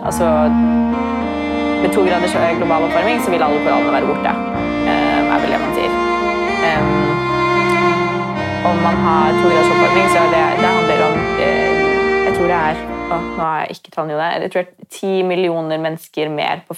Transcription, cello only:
X:1
M:4/4
L:1/16
Q:1/4=54
K:Eb
V:1 name="Cello"
B,3 C D3 E F D E C D2 C2 | D3 E F3 G F6 E2 | F6 =A2 G4- G E F2 |]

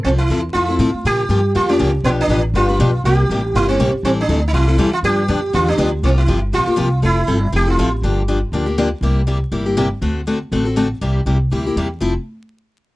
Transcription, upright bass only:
X:1
M:4/4
L:1/8
Q:"Swing" 1/4=241
K:F
V:1 name="Upright bass" clef=bass
C,,2 E,,2 F,,2 A,, z | B,,2 G,,2 F,,2 _D,,2 | =B,,,2 A,,,2 G,,,2 B,,,2 | C,,2 A,,,2 G,,,2 B,,, z |
A,,,2 D,,2 C,,2 E,,2 | G,,2 F,,2 E,,2 D,,2 | C,,2 G,,,2 B,,, z C,,2 | F,,,2 G,,,2 F,,,2 A,,,2 |
G,,,4 D,,4 | C,,4 G,,,4 | D,,4 A,,,4 | C,,2 C,,2 D,,2 E,,2 |
F,,, z6 z |]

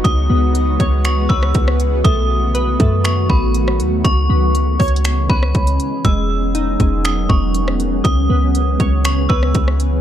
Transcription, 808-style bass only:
X:1
M:4/4
L:1/8
Q:1/4=120
K:C#m
V:1 name="808-style bass" clef=bass
C,, C,,2 C,,2 C,, C,,2 | B,,,3 F,,2 A,,,2 D,, | C,, C,,2 C,,2 C,, C,, z | E,,,3 E,,,2 E,,,3 |
C,, C,,2 C,,2 C,, C,,2 |]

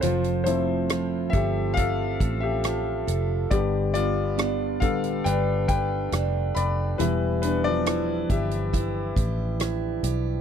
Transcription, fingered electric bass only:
X:1
M:4/4
L:1/8
Q:1/4=69
K:Gmix
V:1 name="Fingered electric bass" clef=bass
F,,,3 G,,,2 A,,,2 F,,, | G,,,3 A,,, G,,,2 F,,, F,,, | E,,,3 G,,,2 A,,,2 B,,, |]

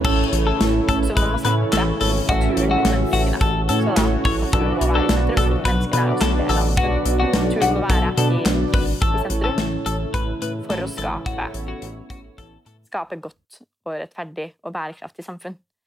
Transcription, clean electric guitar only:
X:1
M:4/4
L:1/16
Q:1/4=107
K:A
V:1 name="Clean electric guitar"
A2 z A2 z A z B2 B z A z A z | F2 z F2 z F z A2 A z3 c z | A2 z A2 z A z B2 B z A z A z | F2 z F2 z F z A2 A z3 B z |
A2 z A2 z A z B2 B z A z A z | F2 z F2 z F z A2 A z3 c z |]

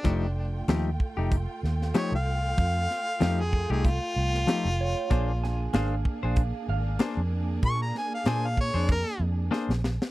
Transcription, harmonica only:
X:1
M:4/4
L:1/16
Q:"Swing 16ths" 1/4=95
K:Bbmix
V:1 name="Harmonica"
D4 z8 _d f3- | f4- f A2 A F8- | F4 z12 | _d' b a f a f _d2 B2 z6 |]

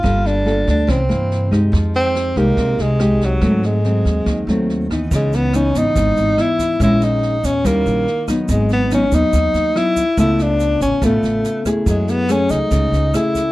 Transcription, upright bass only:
X:1
M:4/4
L:1/16
Q:1/4=142
K:Ab
V:1 name="Upright bass" clef=bass
G,,,6 =D,,2 C,,2 G,,6 | F,,6 C,,2 C,,2 C,,6 | A,,6 E,,2 E,,2 E,,6 | [K:C#m] C,,6 G,,, z G,,,2 G,,,2 z4 |
^A,,,6 E,,2 D,,2 A,,,2 z4 | G,,,6 D,, z D,,2 D,,2 z4 | C,,6 A,,, z A,,,2 A,,,2 z4 | F,,6 C,, z C,,2 C,,2 z4 |]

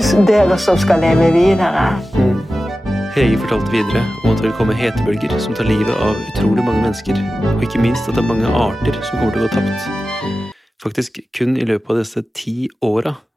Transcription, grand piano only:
X:1
M:3/4
L:1/16
Q:1/4=171
K:C
V:1 name="Grand piano" clef=bass
[G,,,G,,D,G,CG]2 z2 [D,,D,G,CG]2 z2 [G,,,G,,D,G,B,G]2 z/2 A,,,/2 _B,,,/2 =B,,,/2 | [C,,C,E,A,CG]2 z2 [G,,,G,,E,A,CG]2 z2 [C,,C,E,A,CG]2 z2 | [K:G] [G,,,G,,D,A,B,G]2 z2 [D,,D,A,B,G]2 z2 [G,,,G,,D,A,B,G]2 z2 | [C,,C,E,G,CG]2 z2 [G,,,G,,E,G,CG]2 z2 [C,,C,E,G,CG]2 z2 |
[A,,,A,,E,A,CA]2 z2 [E,,,E,,E,A,CA]2 z2 [A,,,A,,E,A,CA]2 z2 | [D,,D,F,A,DA]2 z2 [A,,,A,,F,A,DA]2 z2 [D,,D,F,A,DA]2 z2 | [G,,,G,,D,G,B,G]2 z2 [D,,D,G,B,G]2 z2 [G,,,G,,D,G,B,G]2 z/2 F,,,/2 G,,,/2 _A,,,/2 | [A,,,A,,E,A,^CG]2 z2 [E,,,E,,E,A,CG]2 z2 [A,,,A,,E,A,CG]2 z/2 B,,,/2 =C,,/2 ^C,,/2 |
[D,,D,E,A,DF]2 z2 [A,,,A,,E,A,DF]2 z2 [D,,D,E,A,DF]2 z2 | [G,,,G,,D,G,B,G]2 z2 [D,,D,G,B,G]2 z2 [G,,,G,,D,G,B,G]2 z2 |]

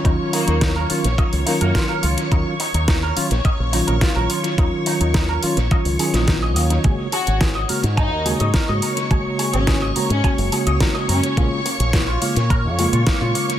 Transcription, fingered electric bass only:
X:1
M:4/4
L:1/16
Q:1/4=106
K:Ebm
V:1 name="Fingered electric bass" clef=bass
E,, z2 E,,3 z B,,, z D,, z G,, z2 D,, z | E,, z2 E,,3 z B,,, z B,,, z B,,, z B,,, z2 | E,, z2 E,,3 z B,,, z D,, z B,,,3 E,, z | A,,, z2 A,,,3 z A,,2 E,, z A,, z A,, z2 |
A,,, z2 A,,,3 z A,, z G,,, z D,, z2 G,, z | B,,, z2 B,,,3 z B,,2 F,, z B,, z B,, z2 |]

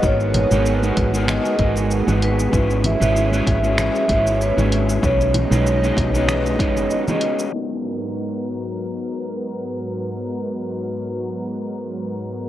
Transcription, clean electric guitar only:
X:1
M:4/4
L:1/16
Q:"Swing 16ths" 1/4=96
K:G#m
V:1 name="Clean electric guitar"
[G,B,DFA]3 [G,B,DFA]2 [G,B,DFA]2 [G,B,DFA]3 [G,B,DFA]3 [G,B,DFG]3 | [G,CEFB]3 [G,CEFB]2 [G,CEFB]2 [G,CEFB]3 [G,CEFB]3 [G,CEFG]3 | [G,CDFB]3 [G,CDFB]2 [G,CDFB]2 [G,CDFB]3 [G,CDFB]3 [G,CDFG]3 | [G,B,DFA]16- |
[G,B,DFA]16 |]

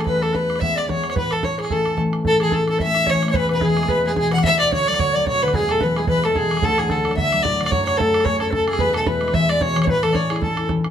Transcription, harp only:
X:1
M:4/4
L:1/8
Q:"Swing" 1/4=220
K:A
V:1 name="Harp" clef=bass
E,,4 [E,G,B,]2 [E,G,B,]2 | A,,4 [E,A,C]2 [E,A,C]2 | A,, E, A, C A, C E, A, | E,, B,, E, G, E, G, B,, E, |
D,, B,, D, F, D, F, B,, D, | E,, B,, E, G, E, G, B,, E, | D,, A,, D, F, D, F, A,, D, | F,, C, A, z A, C C, A, |
E,, B,, E, G, E, G, B,, E, | A,, E, C E C E E, C |]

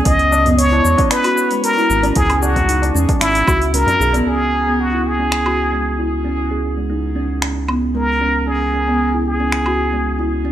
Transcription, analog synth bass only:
X:1
M:4/4
L:1/8
Q:1/4=114
K:C#dor
V:1 name="Analog synth bass" clef=bass
C,,3 E,, z3 G,,, | C,,3 E,, G,,, C,, C,, B,,, | C,,8- | C,,8- |
C,,8 |]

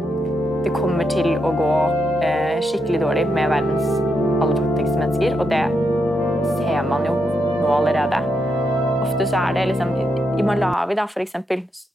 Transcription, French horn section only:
X:1
M:6/8
L:1/16
Q:3/8=44
K:Dm
V:1 name="French horn section"
A4 d2 c4 B2 | A2 G4 F4 z2 | B3 c d e d6 | e6 c4 E2 |]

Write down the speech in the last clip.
Det kommer til å gå eh, skikkelig dårlig med verdens aller fattigste mennesker, og det ser man jo nå allerede. Ofte så er det liksom I Malawi, da, for eksempel,